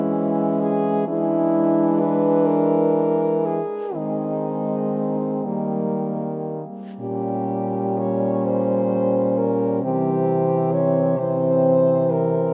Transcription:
0, 0, Header, 1, 5, 480
1, 0, Start_track
1, 0, Tempo, 906344
1, 574, Time_signature, 6, 3, 24, 8
1, 1056, Tempo, 958466
1, 1536, Tempo, 1011804
1, 3456, Tempo, 980392
1, 3936, Tempo, 921659
1, 6306, End_track
2, 0, Start_track
2, 0, Title_t, "French horn"
2, 0, Program_c, 0, 60
2, 0, Note_on_c, 0, 64, 62
2, 323, Note_off_c, 0, 64, 0
2, 327, Note_on_c, 0, 68, 69
2, 566, Note_off_c, 0, 68, 0
2, 571, Note_on_c, 0, 64, 74
2, 1059, Note_on_c, 0, 71, 68
2, 1067, Note_off_c, 0, 64, 0
2, 1289, Note_on_c, 0, 70, 69
2, 1296, Note_off_c, 0, 71, 0
2, 1775, Note_on_c, 0, 68, 56
2, 1782, Note_off_c, 0, 70, 0
2, 2014, Note_on_c, 0, 63, 54
2, 2021, Note_off_c, 0, 68, 0
2, 2726, Note_off_c, 0, 63, 0
2, 3460, Note_on_c, 0, 67, 53
2, 3940, Note_on_c, 0, 73, 53
2, 3948, Note_off_c, 0, 67, 0
2, 4181, Note_on_c, 0, 72, 58
2, 4189, Note_off_c, 0, 73, 0
2, 4667, Note_on_c, 0, 70, 58
2, 4675, Note_off_c, 0, 72, 0
2, 4895, Note_off_c, 0, 70, 0
2, 4898, Note_on_c, 0, 67, 57
2, 5364, Note_on_c, 0, 73, 64
2, 5372, Note_off_c, 0, 67, 0
2, 5606, Note_on_c, 0, 72, 62
2, 5614, Note_off_c, 0, 73, 0
2, 6088, Note_on_c, 0, 70, 72
2, 6096, Note_off_c, 0, 72, 0
2, 6306, Note_off_c, 0, 70, 0
2, 6306, End_track
3, 0, Start_track
3, 0, Title_t, "French horn"
3, 0, Program_c, 1, 60
3, 0, Note_on_c, 1, 61, 50
3, 565, Note_off_c, 1, 61, 0
3, 568, Note_on_c, 1, 62, 54
3, 1846, Note_off_c, 1, 62, 0
3, 2002, Note_on_c, 1, 60, 42
3, 2719, Note_on_c, 1, 58, 37
3, 2727, Note_off_c, 1, 60, 0
3, 3294, Note_off_c, 1, 58, 0
3, 3458, Note_on_c, 1, 61, 42
3, 4904, Note_on_c, 1, 60, 44
3, 4912, Note_off_c, 1, 61, 0
3, 5602, Note_off_c, 1, 60, 0
3, 5605, Note_on_c, 1, 60, 51
3, 6306, Note_off_c, 1, 60, 0
3, 6306, End_track
4, 0, Start_track
4, 0, Title_t, "French horn"
4, 0, Program_c, 2, 60
4, 0, Note_on_c, 2, 56, 47
4, 557, Note_off_c, 2, 56, 0
4, 574, Note_on_c, 2, 56, 52
4, 1848, Note_off_c, 2, 56, 0
4, 2013, Note_on_c, 2, 56, 41
4, 2725, Note_on_c, 2, 55, 36
4, 2732, Note_off_c, 2, 56, 0
4, 3297, Note_off_c, 2, 55, 0
4, 3461, Note_on_c, 2, 55, 42
4, 4881, Note_off_c, 2, 55, 0
4, 4904, Note_on_c, 2, 52, 44
4, 5591, Note_off_c, 2, 52, 0
4, 5601, Note_on_c, 2, 52, 47
4, 6306, Note_off_c, 2, 52, 0
4, 6306, End_track
5, 0, Start_track
5, 0, Title_t, "French horn"
5, 0, Program_c, 3, 60
5, 0, Note_on_c, 3, 52, 47
5, 569, Note_off_c, 3, 52, 0
5, 572, Note_on_c, 3, 52, 57
5, 1848, Note_off_c, 3, 52, 0
5, 2006, Note_on_c, 3, 51, 41
5, 2703, Note_off_c, 3, 51, 0
5, 2720, Note_on_c, 3, 51, 35
5, 3283, Note_off_c, 3, 51, 0
5, 3456, Note_on_c, 3, 46, 41
5, 4896, Note_on_c, 3, 48, 47
5, 4904, Note_off_c, 3, 46, 0
5, 6306, Note_off_c, 3, 48, 0
5, 6306, End_track
0, 0, End_of_file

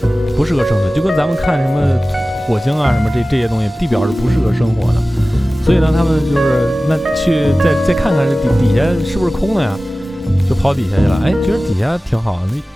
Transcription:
0, 0, Header, 1, 3, 480
1, 0, Start_track
1, 0, Tempo, 705882
1, 12, Time_signature, 4, 2, 24, 8
1, 7976, End_track
2, 0, Start_track
2, 0, Title_t, "Tine electric piano"
2, 0, Program_c, 0, 4
2, 0, Control_c, 0, 64, 127
2, 19, Note_on_c, 0, 70, 56
2, 22, Control_c, 0, 64, 0
2, 26, Note_on_c, 0, 71, 84
2, 27, Note_on_c, 0, 59, 48
2, 27, Note_on_c, 0, 66, 59
2, 124, Control_c, 0, 64, 127
2, 402, Note_on_c, 0, 73, 82
2, 405, Note_off_c, 0, 71, 0
2, 742, Note_on_c, 0, 75, 97
2, 750, Note_off_c, 0, 73, 0
2, 976, Note_on_c, 0, 78, 98
2, 984, Note_off_c, 0, 75, 0
2, 1427, Note_off_c, 0, 78, 0
2, 1457, Note_on_c, 0, 78, 96
2, 1909, Note_off_c, 0, 70, 0
2, 1912, Note_off_c, 0, 59, 0
2, 1913, Note_off_c, 0, 66, 0
2, 1934, Note_on_c, 0, 77, 94
2, 1942, Control_c, 0, 64, 0
2, 1949, Note_off_c, 0, 78, 0
2, 2044, Control_c, 0, 64, 127
2, 2661, Note_on_c, 0, 58, 58
2, 2664, Note_on_c, 0, 59, 52
2, 2668, Note_on_c, 0, 63, 53
2, 2671, Note_on_c, 0, 65, 63
2, 3346, Note_off_c, 0, 77, 0
2, 3830, Note_off_c, 0, 58, 0
2, 3831, Note_off_c, 0, 59, 0
2, 3833, Note_off_c, 0, 63, 0
2, 3835, Note_off_c, 0, 65, 0
2, 3856, Note_on_c, 0, 70, 89
2, 3861, Note_on_c, 0, 53, 60
2, 3862, Control_c, 0, 64, 0
2, 3865, Note_on_c, 0, 58, 50
2, 3866, Note_on_c, 0, 61, 55
2, 3873, Note_on_c, 0, 63, 64
2, 3988, Control_c, 0, 64, 127
2, 4325, Note_on_c, 0, 73, 101
2, 4348, Note_off_c, 0, 70, 0
2, 4550, Note_off_c, 0, 53, 0
2, 4551, Note_off_c, 0, 58, 0
2, 4552, Note_off_c, 0, 61, 0
2, 4556, Note_off_c, 0, 63, 0
2, 4782, Note_off_c, 0, 73, 0
2, 4797, Note_on_c, 0, 75, 101
2, 5057, Note_on_c, 0, 58, 47
2, 5059, Note_on_c, 0, 61, 48
2, 5061, Note_on_c, 0, 53, 52
2, 5063, Note_on_c, 0, 63, 57
2, 5152, Note_off_c, 0, 75, 0
2, 5166, Note_on_c, 0, 73, 96
2, 5271, Note_off_c, 0, 58, 0
2, 5272, Note_off_c, 0, 61, 0
2, 5273, Note_off_c, 0, 53, 0
2, 5274, Note_off_c, 0, 63, 0
2, 5516, Note_on_c, 0, 70, 88
2, 5533, Note_off_c, 0, 73, 0
2, 5758, Note_on_c, 0, 71, 85
2, 5766, Note_off_c, 0, 70, 0
2, 5772, Note_on_c, 0, 54, 55
2, 5774, Note_on_c, 0, 70, 54
2, 5776, Note_on_c, 0, 59, 54
2, 5780, Note_on_c, 0, 61, 69
2, 5782, Control_c, 0, 64, 0
2, 5913, Control_c, 0, 64, 127
2, 6102, Note_off_c, 0, 54, 0
2, 6103, Note_off_c, 0, 70, 0
2, 6104, Note_off_c, 0, 59, 0
2, 6106, Note_off_c, 0, 61, 0
2, 6218, Note_off_c, 0, 71, 0
2, 7458, Note_on_c, 0, 53, 56
2, 7461, Control_c, 0, 64, 0
2, 7463, Note_on_c, 0, 58, 53
2, 7463, Note_on_c, 0, 59, 53
2, 7465, Note_on_c, 0, 63, 65
2, 7599, Control_c, 0, 64, 127
2, 7704, Note_on_c, 0, 70, 92
2, 7976, Note_off_c, 0, 53, 0
2, 7976, Note_off_c, 0, 58, 0
2, 7976, Note_off_c, 0, 59, 0
2, 7976, Note_off_c, 0, 63, 0
2, 7976, Note_off_c, 0, 70, 0
2, 7976, End_track
3, 0, Start_track
3, 0, Title_t, "Double bass"
3, 0, Program_c, 1, 43
3, 23, Note_on_c, 1, 32, 106
3, 950, Note_off_c, 1, 32, 0
3, 1223, Note_on_c, 1, 30, 86
3, 1520, Note_off_c, 1, 30, 0
3, 1944, Note_on_c, 1, 37, 95
3, 2871, Note_off_c, 1, 37, 0
3, 2906, Note_on_c, 1, 35, 104
3, 3009, Note_off_c, 1, 35, 0
3, 3043, Note_on_c, 1, 35, 83
3, 3122, Note_off_c, 1, 35, 0
3, 3280, Note_on_c, 1, 34, 93
3, 3468, Note_off_c, 1, 34, 0
3, 3521, Note_on_c, 1, 32, 84
3, 3600, Note_off_c, 1, 32, 0
3, 3628, Note_on_c, 1, 36, 96
3, 3815, Note_off_c, 1, 36, 0
3, 3868, Note_on_c, 1, 35, 112
3, 4793, Note_off_c, 1, 35, 0
3, 5067, Note_on_c, 1, 30, 84
3, 5362, Note_off_c, 1, 30, 0
3, 5787, Note_on_c, 1, 32, 111
3, 6713, Note_off_c, 1, 32, 0
3, 6983, Note_on_c, 1, 30, 88
3, 7280, Note_off_c, 1, 30, 0
3, 7460, Note_on_c, 1, 37, 102
3, 7976, Note_off_c, 1, 37, 0
3, 7976, End_track
0, 0, End_of_file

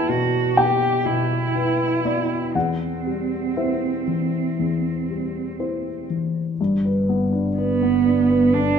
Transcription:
0, 0, Header, 1, 4, 480
1, 0, Start_track
1, 0, Tempo, 967742
1, 767, Tempo, 1008403
1, 1243, Time_signature, 4, 2, 24, 8
1, 3167, Tempo, 970874
1, 4253, End_track
2, 0, Start_track
2, 0, Title_t, "Cello"
2, 0, Program_c, 0, 42
2, 0, Note_on_c, 0, 64, 57
2, 46, Note_on_c, 0, 66, 54
2, 53, Note_off_c, 0, 64, 0
2, 280, Note_on_c, 0, 67, 58
2, 288, Note_off_c, 0, 66, 0
2, 522, Note_on_c, 0, 64, 61
2, 529, Note_off_c, 0, 67, 0
2, 1242, Note_on_c, 0, 60, 45
2, 1249, Note_off_c, 0, 64, 0
2, 2928, Note_off_c, 0, 60, 0
2, 3652, Note_on_c, 0, 59, 60
2, 4129, Note_on_c, 0, 62, 78
2, 4137, Note_off_c, 0, 59, 0
2, 4253, Note_off_c, 0, 62, 0
2, 4253, End_track
3, 0, Start_track
3, 0, Title_t, "Upright piano"
3, 0, Program_c, 1, 0
3, 0, Control_c, 1, 64, 127
3, 0, Note_on_c, 1, 40, 45
3, 0, Note_on_c, 1, 59, 42
3, 0, Note_on_c, 1, 64, 38
3, 0, Note_on_c, 1, 71, 46
3, 0, Note_on_c, 1, 79, 80
3, 0, Note_on_c, 1, 81, 69
3, 46, Note_on_c, 1, 47, 44
3, 264, Note_off_c, 1, 40, 0
3, 264, Note_off_c, 1, 81, 0
3, 285, Note_off_c, 1, 79, 0
3, 285, Note_on_c, 1, 79, 70
3, 288, Note_off_c, 1, 59, 0
3, 288, Note_on_c, 1, 59, 40
3, 429, Note_off_c, 1, 47, 0
3, 525, Note_on_c, 1, 47, 42
3, 672, Note_off_c, 1, 59, 0
3, 770, Note_off_c, 1, 64, 0
3, 770, Note_off_c, 1, 71, 0
3, 770, Note_on_c, 1, 64, 36
3, 770, Note_on_c, 1, 71, 40
3, 908, Note_off_c, 1, 47, 0
3, 984, Note_off_c, 1, 79, 0
3, 985, Note_off_c, 1, 64, 0
3, 986, Note_off_c, 1, 71, 0
3, 1006, Note_on_c, 1, 59, 34
3, 1007, Note_on_c, 1, 74, 49
3, 1229, Note_off_c, 1, 74, 0
3, 1245, Note_off_c, 1, 59, 0
3, 1245, Note_on_c, 1, 40, 38
3, 1247, Note_on_c, 1, 78, 52
3, 1252, Control_c, 1, 64, 0
3, 1320, Control_c, 1, 64, 127
3, 1490, Note_on_c, 1, 55, 31
3, 1707, Note_off_c, 1, 78, 0
3, 1730, Note_on_c, 1, 76, 35
3, 1732, Note_on_c, 1, 64, 26
3, 1732, Note_on_c, 1, 72, 30
3, 1871, Note_off_c, 1, 55, 0
3, 1949, Note_off_c, 1, 64, 0
3, 1949, Note_off_c, 1, 72, 0
3, 1970, Note_on_c, 1, 52, 29
3, 2188, Note_off_c, 1, 40, 0
3, 2217, Note_on_c, 1, 40, 29
3, 2353, Note_off_c, 1, 52, 0
3, 2456, Note_on_c, 1, 55, 27
3, 2671, Note_off_c, 1, 76, 0
3, 2694, Note_on_c, 1, 64, 25
3, 2696, Note_on_c, 1, 72, 27
3, 2836, Note_off_c, 1, 55, 0
3, 2913, Note_off_c, 1, 64, 0
3, 2914, Note_off_c, 1, 72, 0
3, 2935, Note_on_c, 1, 52, 25
3, 3153, Note_off_c, 1, 40, 0
3, 3170, Note_off_c, 1, 52, 0
3, 3176, Control_c, 1, 64, 0
3, 3176, Note_on_c, 1, 43, 44
3, 3243, Control_c, 1, 64, 127
3, 3296, Note_on_c, 1, 71, 34
3, 3415, Note_on_c, 1, 59, 38
3, 3485, Note_off_c, 1, 71, 0
3, 3531, Note_on_c, 1, 62, 38
3, 3605, Note_off_c, 1, 59, 0
3, 3658, Note_on_c, 1, 71, 40
3, 3723, Note_off_c, 1, 62, 0
3, 3777, Note_on_c, 1, 59, 37
3, 3846, Note_off_c, 1, 71, 0
3, 3894, Note_on_c, 1, 62, 43
3, 3964, Note_off_c, 1, 59, 0
3, 4013, Note_on_c, 1, 71, 45
3, 4082, Note_off_c, 1, 62, 0
3, 4113, Note_off_c, 1, 43, 0
3, 4137, Note_on_c, 1, 50, 37
3, 4201, Note_off_c, 1, 71, 0
3, 4253, Note_off_c, 1, 50, 0
3, 4253, End_track
4, 0, Start_track
4, 0, Title_t, "Double bass"
4, 0, Program_c, 2, 43
4, 3168, Note_on_c, 2, 31, 49
4, 4253, Note_off_c, 2, 31, 0
4, 4253, End_track
0, 0, End_of_file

